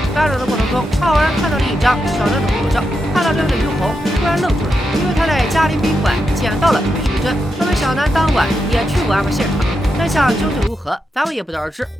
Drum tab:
HH |o-o-o-o-o-o-o-o-|o-o-o-o-o-o-o-o-|o-o-o-o-o-o-o-o-|o-o-o-o-o-o-o-o-|
SD |---oo-------o---|---oo-------o---|----o-------o---|----o-------o---|
BD |o----o--o-o---o-|o-----o-o------o|o----o--o-o---o-|o-----o-o------o|

HH |o-o-o-o-o-o-o-o-|o-o-o-o-o-o-o-o-|
SD |---oo-------o---|----o-------o---|
BD |o----o--o-o---o-|o-----o-o------o|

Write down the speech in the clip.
翻找的过程中，他偶然看到了一张小南的工作照。看到这边的于红突然愣住了，因为他在嘉陵宾馆捡到了这枚胸针，说明小南当晚也去过案发现场。真相究竟如何，咱们也不得而知。